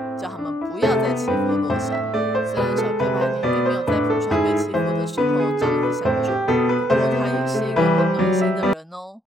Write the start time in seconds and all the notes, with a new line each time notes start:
Already playing: A2 C4 C5
0.38 D4
0.61 E4
0.82 C3 A3 A4
1.05 B3
1.27 G2 C4 B4
1.49 D4
1.70 A2 C4 C5
1.92 E5
2.14 A3 D5
2.35 C5
2.57 B2 G#3 B4
2.78 A4
3.00 C3 B4
3.21 C5
3.43 B2 B3 D5
3.66 C5
3.87 A2 D4 B4
4.10 A4
4.31 G#2 E4 G#4
4.74 E3 G#3 C5
5.17 D3 B3 B4
5.40 G#4
5.61 B2 D4 A4
5.83 B4
6.05 A2 C4 C5
6.27 G4
6.48 B2 B3 A4
6.69 B4
6.90 C3 A3 C5
7.12 B3
7.34 C4
7.54 A3
7.76 E3 G3 B4
7.98 C5
8.19 F#3 D5
8.41 E5
8.63 G3 B3 D5